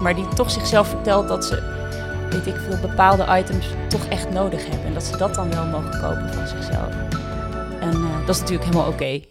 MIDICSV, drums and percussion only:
0, 0, Header, 1, 2, 480
1, 0, Start_track
1, 0, Key_signature, 3, "minor"
1, 0, Tempo, 800000
1, 914, Time_signature, 4, 2, 24, 8
1, 5413, End_track
2, 0, Start_track
2, 0, Title_t, "Drums"
2, 190, Note_on_c, 9, 54, 68
2, 192, Note_on_c, 9, 36, 101
2, 250, Note_off_c, 9, 54, 0
2, 252, Note_off_c, 9, 36, 0
2, 311, Note_on_c, 9, 43, 64
2, 371, Note_off_c, 9, 43, 0
2, 430, Note_on_c, 9, 54, 92
2, 431, Note_on_c, 9, 38, 103
2, 490, Note_off_c, 9, 54, 0
2, 491, Note_off_c, 9, 38, 0
2, 548, Note_on_c, 9, 43, 74
2, 608, Note_off_c, 9, 43, 0
2, 669, Note_on_c, 9, 43, 57
2, 729, Note_off_c, 9, 43, 0
2, 908, Note_on_c, 9, 43, 103
2, 908, Note_on_c, 9, 54, 63
2, 910, Note_on_c, 9, 36, 108
2, 968, Note_off_c, 9, 43, 0
2, 968, Note_off_c, 9, 54, 0
2, 970, Note_off_c, 9, 36, 0
2, 1151, Note_on_c, 9, 54, 66
2, 1211, Note_off_c, 9, 54, 0
2, 1391, Note_on_c, 9, 38, 112
2, 1392, Note_on_c, 9, 54, 91
2, 1451, Note_off_c, 9, 38, 0
2, 1452, Note_off_c, 9, 54, 0
2, 1632, Note_on_c, 9, 43, 60
2, 1632, Note_on_c, 9, 54, 64
2, 1692, Note_off_c, 9, 43, 0
2, 1692, Note_off_c, 9, 54, 0
2, 1871, Note_on_c, 9, 43, 68
2, 1871, Note_on_c, 9, 54, 75
2, 1873, Note_on_c, 9, 36, 101
2, 1931, Note_off_c, 9, 43, 0
2, 1931, Note_off_c, 9, 54, 0
2, 1933, Note_off_c, 9, 36, 0
2, 2114, Note_on_c, 9, 36, 109
2, 2114, Note_on_c, 9, 54, 67
2, 2174, Note_off_c, 9, 36, 0
2, 2174, Note_off_c, 9, 54, 0
2, 2239, Note_on_c, 9, 43, 62
2, 2299, Note_off_c, 9, 43, 0
2, 2352, Note_on_c, 9, 38, 117
2, 2352, Note_on_c, 9, 54, 93
2, 2412, Note_off_c, 9, 38, 0
2, 2412, Note_off_c, 9, 54, 0
2, 2473, Note_on_c, 9, 43, 73
2, 2533, Note_off_c, 9, 43, 0
2, 2597, Note_on_c, 9, 43, 56
2, 2657, Note_off_c, 9, 43, 0
2, 2835, Note_on_c, 9, 36, 105
2, 2835, Note_on_c, 9, 43, 100
2, 2835, Note_on_c, 9, 54, 65
2, 2895, Note_off_c, 9, 36, 0
2, 2895, Note_off_c, 9, 43, 0
2, 2895, Note_off_c, 9, 54, 0
2, 3076, Note_on_c, 9, 54, 69
2, 3136, Note_off_c, 9, 54, 0
2, 3314, Note_on_c, 9, 38, 113
2, 3315, Note_on_c, 9, 54, 100
2, 3374, Note_off_c, 9, 38, 0
2, 3375, Note_off_c, 9, 54, 0
2, 3556, Note_on_c, 9, 43, 62
2, 3556, Note_on_c, 9, 54, 70
2, 3616, Note_off_c, 9, 43, 0
2, 3616, Note_off_c, 9, 54, 0
2, 3797, Note_on_c, 9, 43, 72
2, 3797, Note_on_c, 9, 54, 73
2, 3857, Note_off_c, 9, 43, 0
2, 3857, Note_off_c, 9, 54, 0
2, 4035, Note_on_c, 9, 36, 109
2, 4035, Note_on_c, 9, 54, 63
2, 4095, Note_off_c, 9, 36, 0
2, 4095, Note_off_c, 9, 54, 0
2, 4155, Note_on_c, 9, 43, 60
2, 4215, Note_off_c, 9, 43, 0
2, 4270, Note_on_c, 9, 54, 83
2, 4271, Note_on_c, 9, 38, 117
2, 4330, Note_off_c, 9, 54, 0
2, 4331, Note_off_c, 9, 38, 0
2, 4394, Note_on_c, 9, 43, 71
2, 4454, Note_off_c, 9, 43, 0
2, 4516, Note_on_c, 9, 43, 55
2, 4576, Note_off_c, 9, 43, 0
2, 4754, Note_on_c, 9, 36, 104
2, 4756, Note_on_c, 9, 43, 107
2, 4756, Note_on_c, 9, 54, 63
2, 4814, Note_off_c, 9, 36, 0
2, 4816, Note_off_c, 9, 43, 0
2, 4816, Note_off_c, 9, 54, 0
2, 4997, Note_on_c, 9, 54, 64
2, 5057, Note_off_c, 9, 54, 0
2, 5236, Note_on_c, 9, 38, 114
2, 5237, Note_on_c, 9, 54, 92
2, 5296, Note_off_c, 9, 38, 0
2, 5297, Note_off_c, 9, 54, 0
2, 5413, End_track
0, 0, End_of_file